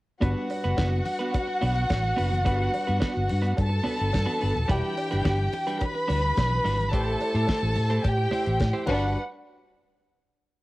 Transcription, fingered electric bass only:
0.22 0.33 G1 loud
0.65 0.75 F#1 medium
0.78 0.99 F#1 loud
1.63 1.83 B1 medium
1.91 2.11 A1 medium
2.19 2.46 F#1 medium
2.46 2.67 G1 loud
2.89 2.99 G2 medium
3.17 3.27 G1 medium
3.32 3.52 G2 loud
3.58 3.79 G2 medium
4.01 4.11 G1 medium
4.15 4.25 G2 medium
4.43 4.53 G1 medium
4.57 4.67 D#1 medium
4.70 4.80 E1 loud
5.13 5.23 G1 medium
5.26 5.46 G1 loud
6.10 6.30 D2 medium
6.38 6.58 B1 medium
6.65 6.94 G#1 medium
6.94 7.14 A1 loud
7.34 7.45 A2 medium
7.63 7.73 A1 loud
7.77 7.97 A2 medium
8.05 8.25 A2 loud
8.47 8.57 A1 medium
8.61 8.71 A2 medium
8.89 9.15 G1 medium

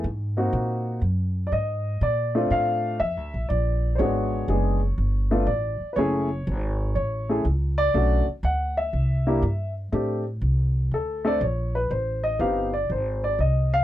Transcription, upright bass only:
0.04 0.52 G#2 medium
0.53 1.01 A#2 medium
1.02 1.50 F#2 medium
1.52 2.00 G#2 medium
2.01 2.49 A#2 medium
2.51 2.99 A2 medium
3.00 3.17 F2 medium
3.17 3.33 D2 medium
3.34 3.49 A#1 medium
3.50 3.98 A#1 medium
3.99 4.47 G#1 medium
4.48 4.96 F#1 medium
4.98 5.46 G1 medium
5.47 5.78 A1 medium
5.80 muted upright bass stroke soft
5.96 6.44 F#1 medium
6.47 6.94 G#1 medium
6.96 7.44 A1 medium
7.45 7.93 C#2 medium
7.94 8.25 B1 medium
8.27 muted upright bass stroke soft
8.43 8.91 D2 medium
8.93 9.41 C2 medium
9.42 9.90 G2 medium
9.92 10.40 A2 medium
10.41 10.89 C2 medium
10.91 11.39 D2 medium
11.41 11.89 A#1 medium
11.91 12.38 A1 medium
12.39 12.87 G1 medium
12.90 13.37 G#1 medium
13.39 13.84 C2 medium

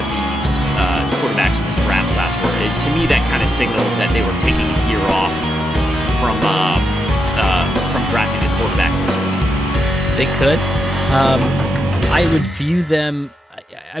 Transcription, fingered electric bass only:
0.12 0.40 C#2 medium
0.45 0.74 C#2 loud
0.78 1.07 C#2 medium
1.11 1.40 C#3 loud
1.45 1.73 A1 loud
1.77 2.06 A#1 loud
2.11 2.39 A#1 medium
2.43 2.72 A#1 loud
2.77 3.06 A#1 medium
3.10 3.39 A#1 loud
3.43 3.72 A#1 medium
3.78 4.06 A#2 loud
4.10 4.39 F2 loud
4.43 4.72 D#2 loud
4.76 5.05 D#2 medium
5.10 5.39 D#2 loud
5.43 5.72 D#2 medium
5.75 6.05 D#2 loud
6.08 6.38 D#2 medium
6.42 6.71 D#3 loud
6.75 7.04 G#2 loud
7.09 7.38 F#1 loud
7.42 7.71 F#1 medium
7.75 8.04 F#1 medium
8.08 8.38 F#1 medium
8.42 8.71 F#1 loud
8.75 9.04 F#1 medium
9.09 9.38 F#2 loud
9.41 9.71 C#2 loud
9.75 11.91 F#1 loud
12.02 12.31 F#1 loud

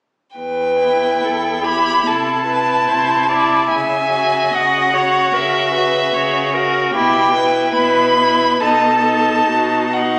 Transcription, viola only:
0.38 1.25 B4 soft
1.24 1.65 A4 soft
1.64 2.09 G4 soft
2.08 2.45 A4 soft
2.45 2.90 B4 soft
2.88 3.30 C5 soft
3.29 3.68 D5 soft
3.69 4.54 E5 soft
4.52 4.95 D#5 soft
4.94 5.35 C#5 soft
5.33 5.71 A#4 soft
5.72 6.15 B4 medium
6.13 6.55 C#5 soft
6.54 6.93 A#4 soft
6.93 7.35 G4 soft
7.33 8.62 B4 medium
8.61 9.48 A4 medium
9.47 10.19 F#4 soft

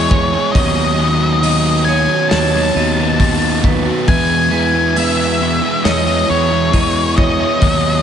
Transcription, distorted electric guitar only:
0.00 0.52 E3 loud
0.00 0.52 G#3 loud
0.00 0.34 B3 loud
0.00 0.32 E4 loud
0.00 0.31 G#4 loud
0.32 0.55 B3 medium
0.32 0.53 E4 medium
0.32 0.52 G#4 medium
0.54 0.96 D#3 medium
0.54 0.98 F#3 medium
0.54 0.99 B3 medium
0.54 0.99 F#4 medium
0.98 1.40 D#3 medium
0.98 1.21 F#3 medium
0.98 1.20 B3 medium
0.98 1.18 F#4 medium
1.19 1.41 F#3 medium
1.19 1.43 B3 medium
1.19 1.43 F#4 medium
1.41 1.84 D#3 loud
1.41 1.85 F#3 loud
1.41 1.87 B3 loud
1.41 1.87 F#4 loud
1.86 2.53 D#3 medium
1.86 2.10 F#3 medium
1.86 2.09 B3 medium
1.86 2.07 F#4 loud
2.08 2.54 F#3 medium
2.08 2.54 B3 medium
2.08 2.51 F#4 medium
2.53 2.74 F#3 medium
2.53 2.76 B3 medium
2.53 2.76 F#4 medium
2.75 3.18 D#3 medium
2.75 2.98 F#3 loud
2.75 2.97 B3 loud
2.75 2.96 F#4 loud
2.97 3.19 F#3 medium
2.97 3.20 B3 medium
2.97 3.20 F#4 medium
3.19 4.05 D#3 loud
3.19 3.87 F#3 loud
3.19 3.87 B3 loud
3.19 3.84 F#4 loud
3.85 4.07 F#3 medium
3.85 4.09 B3 medium
3.85 4.05 F#4 medium
4.07 4.50 E3 medium
4.07 4.51 G#3 loud
4.07 4.53 B3 loud
4.07 4.53 E4 loud
4.51 4.94 E3 medium
4.51 4.75 G#3 medium
4.51 4.75 B3 medium
4.51 4.73 E4 loud
4.74 4.96 G#3 medium
4.74 4.97 B3 medium
4.74 4.97 E4 medium
4.95 5.39 E3 loud
4.95 5.40 G#3 loud
4.95 5.42 B3 loud
4.95 5.41 E4 loud
5.40 6.07 E3 medium
5.40 5.63 G#3 medium
5.40 5.63 B3 medium
5.40 5.61 E4 medium
5.62 6.07 G#3 medium
5.62 6.07 B3 medium
5.62 6.05 E4 medium
6.06 6.28 G#3 medium
6.06 6.30 B3 medium
6.06 6.29 E4 medium
6.28 6.71 E3 medium
6.28 6.51 G#3 medium
6.28 6.51 B3 loud
6.28 6.49 E4 loud
6.50 6.72 G#3 medium
6.50 6.73 B3 medium
6.50 6.73 E4 medium
6.72 7.59 E3 loud
6.72 7.40 G#3 loud
6.72 7.40 B3 loud
6.72 7.37 E4 loud
7.38 7.60 G#3 medium
7.38 7.63 B3 medium
7.38 7.59 E4 medium
7.61 8.02 D#3 loud
7.61 8.02 F#3 medium
7.61 8.02 B3 medium
7.61 8.02 D#4 loud

